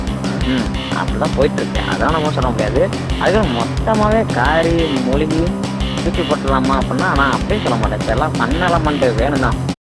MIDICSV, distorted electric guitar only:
0, 0, Header, 1, 2, 480
1, 0, Start_track
1, 0, Tempo, 337268
1, 1063, Time_signature, 4, 2, 24, 8
1, 13869, End_track
2, 0, Start_track
2, 0, Title_t, "Distorted electric guitar"
2, 0, Program_c, 0, 30
2, 116, Note_on_c, 0, 48, 61
2, 123, Note_on_c, 0, 55, 79
2, 326, Note_off_c, 0, 48, 0
2, 329, Note_off_c, 0, 55, 0
2, 348, Note_on_c, 0, 48, 65
2, 355, Note_on_c, 0, 55, 71
2, 562, Note_off_c, 0, 48, 0
2, 565, Note_off_c, 0, 55, 0
2, 601, Note_on_c, 0, 48, 77
2, 604, Note_on_c, 0, 55, 82
2, 612, Note_on_c, 0, 60, 90
2, 809, Note_off_c, 0, 48, 0
2, 815, Note_off_c, 0, 55, 0
2, 823, Note_off_c, 0, 60, 0
2, 826, Note_on_c, 0, 48, 60
2, 832, Note_on_c, 0, 55, 67
2, 1040, Note_off_c, 0, 48, 0
2, 1043, Note_off_c, 0, 55, 0
2, 1059, Note_on_c, 0, 48, 88
2, 1074, Note_on_c, 0, 55, 91
2, 1079, Note_on_c, 0, 60, 109
2, 1286, Note_off_c, 0, 48, 0
2, 1294, Note_off_c, 0, 55, 0
2, 1296, Note_off_c, 0, 60, 0
2, 1313, Note_on_c, 0, 48, 72
2, 1325, Note_on_c, 0, 55, 87
2, 1523, Note_off_c, 0, 48, 0
2, 1530, Note_off_c, 0, 55, 0
2, 1552, Note_on_c, 0, 48, 69
2, 1561, Note_on_c, 0, 55, 67
2, 1763, Note_off_c, 0, 48, 0
2, 1767, Note_off_c, 0, 55, 0
2, 1789, Note_on_c, 0, 48, 60
2, 1793, Note_on_c, 0, 55, 76
2, 2001, Note_off_c, 0, 48, 0
2, 2003, Note_off_c, 0, 55, 0
2, 2025, Note_on_c, 0, 48, 73
2, 2040, Note_on_c, 0, 55, 81
2, 2239, Note_off_c, 0, 48, 0
2, 2246, Note_off_c, 0, 55, 0
2, 2258, Note_on_c, 0, 48, 61
2, 2272, Note_on_c, 0, 55, 73
2, 2476, Note_off_c, 0, 48, 0
2, 2479, Note_off_c, 0, 55, 0
2, 2492, Note_on_c, 0, 48, 84
2, 2496, Note_on_c, 0, 55, 88
2, 2511, Note_on_c, 0, 60, 94
2, 2717, Note_off_c, 0, 48, 0
2, 2724, Note_off_c, 0, 55, 0
2, 2731, Note_off_c, 0, 60, 0
2, 2734, Note_on_c, 0, 48, 58
2, 2744, Note_on_c, 0, 55, 68
2, 2953, Note_off_c, 0, 48, 0
2, 2958, Note_off_c, 0, 55, 0
2, 2970, Note_on_c, 0, 41, 89
2, 2979, Note_on_c, 0, 48, 87
2, 2991, Note_on_c, 0, 53, 102
2, 3190, Note_off_c, 0, 41, 0
2, 3194, Note_off_c, 0, 48, 0
2, 3207, Note_on_c, 0, 41, 73
2, 3211, Note_off_c, 0, 53, 0
2, 3211, Note_on_c, 0, 48, 76
2, 3426, Note_off_c, 0, 41, 0
2, 3431, Note_off_c, 0, 48, 0
2, 3443, Note_on_c, 0, 41, 68
2, 3454, Note_on_c, 0, 48, 84
2, 3659, Note_off_c, 0, 41, 0
2, 3668, Note_off_c, 0, 48, 0
2, 3677, Note_on_c, 0, 41, 60
2, 3685, Note_on_c, 0, 48, 73
2, 3899, Note_off_c, 0, 41, 0
2, 3908, Note_off_c, 0, 48, 0
2, 3916, Note_on_c, 0, 41, 65
2, 3925, Note_on_c, 0, 48, 78
2, 4144, Note_off_c, 0, 41, 0
2, 4148, Note_off_c, 0, 48, 0
2, 4171, Note_on_c, 0, 41, 77
2, 4187, Note_on_c, 0, 48, 77
2, 4391, Note_off_c, 0, 41, 0
2, 4399, Note_off_c, 0, 48, 0
2, 4416, Note_on_c, 0, 41, 102
2, 4421, Note_on_c, 0, 48, 92
2, 4429, Note_on_c, 0, 53, 88
2, 4629, Note_off_c, 0, 41, 0
2, 4635, Note_off_c, 0, 48, 0
2, 4646, Note_on_c, 0, 41, 58
2, 4649, Note_off_c, 0, 53, 0
2, 4652, Note_on_c, 0, 48, 65
2, 4868, Note_off_c, 0, 41, 0
2, 4871, Note_off_c, 0, 48, 0
2, 4885, Note_on_c, 0, 41, 89
2, 4893, Note_on_c, 0, 48, 90
2, 4907, Note_on_c, 0, 53, 103
2, 5105, Note_off_c, 0, 41, 0
2, 5111, Note_off_c, 0, 48, 0
2, 5122, Note_on_c, 0, 41, 64
2, 5128, Note_off_c, 0, 53, 0
2, 5128, Note_on_c, 0, 48, 71
2, 5346, Note_off_c, 0, 41, 0
2, 5349, Note_off_c, 0, 48, 0
2, 5381, Note_on_c, 0, 41, 83
2, 5385, Note_on_c, 0, 48, 85
2, 5596, Note_off_c, 0, 41, 0
2, 5597, Note_off_c, 0, 48, 0
2, 5618, Note_on_c, 0, 41, 75
2, 5623, Note_on_c, 0, 48, 70
2, 5834, Note_off_c, 0, 41, 0
2, 5837, Note_off_c, 0, 48, 0
2, 5864, Note_on_c, 0, 41, 75
2, 5865, Note_on_c, 0, 48, 71
2, 6077, Note_off_c, 0, 41, 0
2, 6077, Note_off_c, 0, 48, 0
2, 6098, Note_on_c, 0, 41, 66
2, 6105, Note_on_c, 0, 48, 67
2, 6298, Note_off_c, 0, 41, 0
2, 6310, Note_off_c, 0, 48, 0
2, 6315, Note_on_c, 0, 41, 85
2, 6327, Note_on_c, 0, 48, 91
2, 6336, Note_on_c, 0, 53, 103
2, 6552, Note_off_c, 0, 41, 0
2, 6552, Note_off_c, 0, 48, 0
2, 6562, Note_off_c, 0, 53, 0
2, 6569, Note_on_c, 0, 48, 71
2, 6570, Note_on_c, 0, 41, 57
2, 6784, Note_off_c, 0, 48, 0
2, 6790, Note_off_c, 0, 41, 0
2, 6801, Note_on_c, 0, 48, 93
2, 6815, Note_on_c, 0, 55, 90
2, 6815, Note_on_c, 0, 60, 97
2, 7027, Note_off_c, 0, 48, 0
2, 7042, Note_off_c, 0, 55, 0
2, 7042, Note_off_c, 0, 60, 0
2, 7044, Note_on_c, 0, 48, 72
2, 7057, Note_on_c, 0, 55, 80
2, 7267, Note_off_c, 0, 48, 0
2, 7273, Note_off_c, 0, 55, 0
2, 7293, Note_on_c, 0, 48, 76
2, 7295, Note_on_c, 0, 55, 78
2, 7511, Note_off_c, 0, 48, 0
2, 7512, Note_off_c, 0, 55, 0
2, 7541, Note_on_c, 0, 48, 70
2, 7550, Note_on_c, 0, 55, 77
2, 7755, Note_off_c, 0, 48, 0
2, 7760, Note_off_c, 0, 55, 0
2, 7786, Note_on_c, 0, 48, 71
2, 7789, Note_on_c, 0, 55, 79
2, 7998, Note_off_c, 0, 48, 0
2, 7999, Note_off_c, 0, 55, 0
2, 8031, Note_on_c, 0, 48, 68
2, 8031, Note_on_c, 0, 55, 77
2, 8240, Note_off_c, 0, 48, 0
2, 8240, Note_off_c, 0, 55, 0
2, 8268, Note_on_c, 0, 48, 80
2, 8276, Note_on_c, 0, 55, 97
2, 8282, Note_on_c, 0, 60, 94
2, 8488, Note_off_c, 0, 48, 0
2, 8492, Note_off_c, 0, 55, 0
2, 8495, Note_off_c, 0, 60, 0
2, 8514, Note_on_c, 0, 48, 54
2, 8518, Note_on_c, 0, 55, 69
2, 8722, Note_off_c, 0, 48, 0
2, 8724, Note_off_c, 0, 55, 0
2, 8739, Note_on_c, 0, 48, 84
2, 8746, Note_on_c, 0, 55, 95
2, 8751, Note_on_c, 0, 60, 104
2, 8964, Note_off_c, 0, 48, 0
2, 8968, Note_off_c, 0, 55, 0
2, 8970, Note_off_c, 0, 60, 0
2, 8989, Note_on_c, 0, 48, 64
2, 9006, Note_on_c, 0, 55, 79
2, 9199, Note_off_c, 0, 48, 0
2, 9208, Note_off_c, 0, 55, 0
2, 9229, Note_on_c, 0, 48, 69
2, 9239, Note_on_c, 0, 55, 83
2, 9440, Note_off_c, 0, 48, 0
2, 9445, Note_off_c, 0, 55, 0
2, 9471, Note_on_c, 0, 48, 71
2, 9486, Note_on_c, 0, 55, 70
2, 9680, Note_off_c, 0, 48, 0
2, 9688, Note_off_c, 0, 55, 0
2, 9712, Note_on_c, 0, 48, 65
2, 9722, Note_on_c, 0, 55, 76
2, 9921, Note_off_c, 0, 48, 0
2, 9926, Note_off_c, 0, 55, 0
2, 9973, Note_on_c, 0, 48, 61
2, 9978, Note_on_c, 0, 55, 67
2, 10172, Note_off_c, 0, 48, 0
2, 10175, Note_off_c, 0, 55, 0
2, 10202, Note_on_c, 0, 48, 84
2, 10203, Note_on_c, 0, 55, 89
2, 10212, Note_on_c, 0, 60, 97
2, 10416, Note_off_c, 0, 48, 0
2, 10416, Note_off_c, 0, 55, 0
2, 10421, Note_off_c, 0, 60, 0
2, 10453, Note_on_c, 0, 48, 57
2, 10466, Note_on_c, 0, 55, 74
2, 10652, Note_off_c, 0, 48, 0
2, 10659, Note_off_c, 0, 55, 0
2, 10704, Note_on_c, 0, 41, 83
2, 10709, Note_on_c, 0, 48, 99
2, 10716, Note_on_c, 0, 53, 104
2, 10908, Note_off_c, 0, 41, 0
2, 10910, Note_off_c, 0, 48, 0
2, 10914, Note_off_c, 0, 53, 0
2, 10938, Note_on_c, 0, 41, 68
2, 10940, Note_on_c, 0, 48, 71
2, 11135, Note_off_c, 0, 41, 0
2, 11136, Note_off_c, 0, 48, 0
2, 11174, Note_on_c, 0, 41, 71
2, 11184, Note_on_c, 0, 48, 81
2, 11373, Note_off_c, 0, 41, 0
2, 11378, Note_off_c, 0, 48, 0
2, 11407, Note_on_c, 0, 41, 69
2, 11417, Note_on_c, 0, 48, 80
2, 11610, Note_off_c, 0, 41, 0
2, 11615, Note_off_c, 0, 48, 0
2, 11663, Note_on_c, 0, 41, 83
2, 11669, Note_on_c, 0, 48, 79
2, 11858, Note_off_c, 0, 41, 0
2, 11861, Note_off_c, 0, 48, 0
2, 11905, Note_on_c, 0, 41, 65
2, 11915, Note_on_c, 0, 48, 72
2, 12099, Note_off_c, 0, 41, 0
2, 12104, Note_off_c, 0, 48, 0
2, 12120, Note_on_c, 0, 41, 86
2, 12126, Note_on_c, 0, 48, 96
2, 12146, Note_on_c, 0, 53, 92
2, 12337, Note_off_c, 0, 41, 0
2, 12340, Note_off_c, 0, 48, 0
2, 12349, Note_off_c, 0, 53, 0
2, 12375, Note_on_c, 0, 41, 60
2, 12375, Note_on_c, 0, 48, 65
2, 12575, Note_off_c, 0, 41, 0
2, 12575, Note_off_c, 0, 48, 0
2, 12607, Note_on_c, 0, 41, 82
2, 12617, Note_on_c, 0, 48, 87
2, 12625, Note_on_c, 0, 53, 95
2, 12820, Note_off_c, 0, 41, 0
2, 12826, Note_off_c, 0, 48, 0
2, 12829, Note_off_c, 0, 53, 0
2, 12866, Note_on_c, 0, 41, 66
2, 12868, Note_on_c, 0, 48, 75
2, 13060, Note_off_c, 0, 41, 0
2, 13061, Note_off_c, 0, 48, 0
2, 13095, Note_on_c, 0, 41, 71
2, 13095, Note_on_c, 0, 48, 84
2, 13296, Note_off_c, 0, 41, 0
2, 13296, Note_off_c, 0, 48, 0
2, 13320, Note_on_c, 0, 41, 69
2, 13332, Note_on_c, 0, 48, 79
2, 13529, Note_off_c, 0, 41, 0
2, 13534, Note_off_c, 0, 48, 0
2, 13558, Note_on_c, 0, 41, 64
2, 13564, Note_on_c, 0, 48, 76
2, 13767, Note_off_c, 0, 41, 0
2, 13771, Note_off_c, 0, 48, 0
2, 13787, Note_on_c, 0, 41, 66
2, 13792, Note_on_c, 0, 48, 68
2, 13869, Note_off_c, 0, 41, 0
2, 13869, Note_off_c, 0, 48, 0
2, 13869, End_track
0, 0, End_of_file